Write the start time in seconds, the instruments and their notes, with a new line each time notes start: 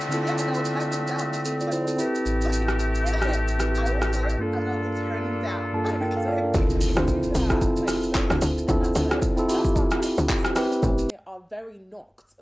Already playing: woodwind section D3 F3 A3 C4 E5, tine electric piano A4, downlifter
0.01 shaker
0.09 tine electric piano D3 C4 E4 F4, shaker
0.14 tine electric piano A4
0.27 shaker
0.38 shaker
0.54 shaker
0.65 shaker
0.80 shaker
0.92 shaker
1.07 shaker
1.19 shaker
1.33 shaker
1.45 tine electric piano C4 A4, shaker
1.61 tine electric piano F4 D5, shaker
1.72 tine electric piano E4 C5, shaker
1.88 tine electric piano C4 A4, shaker
1.97 woodwind section A3 G4, tine electric piano C4 E4 G4, shaker
2.02 tine electric piano B4
2.15 shaker
2.26 sub bass A1, shaker
2.42 shaker
2.53 shaker
2.68 cross-stick, shaker
2.80 shaker
2.95 shaker
3.07 shaker
3.22 cross-stick, shaker
3.33 shaker
3.48 shaker
3.58 tine electric piano C4 E4 G4 B4, cross-stick, shaker
3.75 shaker
3.86 shaker
4.02 cross-stick, shaker
4.13 shaker
4.29 shaker
4.38 tine electric piano G2 A#3 D4 F4, woodwind section G3 A#3 D4 F4 A4
4.43 tine electric piano A4
5.73 tine electric piano G2 A#3 D4 F4 A4 A5
6.01 tine electric piano A#4 G5
6.17 tine electric piano A4 F5
6.28 tine electric piano F4 D5 F5
6.44 tine electric piano D4 A#4
6.53 log drum bass D2, tine electric piano C4 E4 F4 A4, kick, impact, shaker
6.70 shaker
6.81 open hi-hat, shaker
6.96 log drum bass D2, tine electric piano C4 E4 F4 C5, cross-stick, shaker
7.08 kick, shaker
7.23 shaker
7.35 log drum bass C2, open hi-hat, shaker
7.49 tine electric piano C4 E4 F4 A4, kick, cross-stick, shaker
7.61 kick, shaker
7.76 shaker
7.88 cross-stick, open hi-hat, shaker
8.03 shaker
8.15 kick, clap, shaker
8.30 log drum bass D2, cross-stick, shaker
8.42 log drum bass D2, open hi-hat, shaker
8.58 shaker
8.68 log drum bass D2, tine electric piano C4 E4 F4 A4, kick, shaker
8.84 shaker
8.95 log drum bass D2, open hi-hat, shaker
9.11 cross-stick, shaker
9.22 kick, shaker
9.37 tine electric piano C4 E4 F4 A4, shaker
9.48 log drum bass D3, tine electric piano C4 E4 F4 G4, open hi-hat, shaker
9.65 kick, shaker
9.76 log drum bass D2, kick, shaker
9.91 cross-stick, shaker
10.03 open hi-hat, shaker
10.18 log drum bass D2, shaker
10.29 kick, clap, shaker
10.45 cross-stick, shaker
10.55 tine electric piano C4 E4 G4 B4, cross-stick, open hi-hat, shaker
10.72 shaker
10.83 log drum bass A1, kick, shaker
10.98 shaker